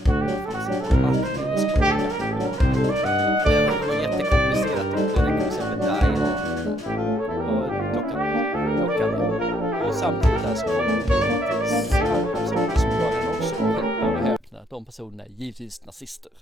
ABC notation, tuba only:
X:1
M:2/4
L:1/8
Q:"Swing 16ths" 1/4=142
K:none
V:1 name="Tuba" clef=bass
D,,2 A,,,2 | C,,2 ^C,,2 | D,,2 A,,,2 | C,,2 G,,2 |
D,,2 A,,,2 | C,,2 G,,2 | D,,2 A,,,2 | D,,2 E,,2 |
A,,,2 E,,2 | G,,,2 D,,2 | D,,2 A,,,2 | _B,,,2 ^G,,,2 |
A,,,2 E,,2 | G,,,2 A,,,2 | D,,2 A,,,2 | A,,,2 E,,2 |
A,,, z E,,2 |]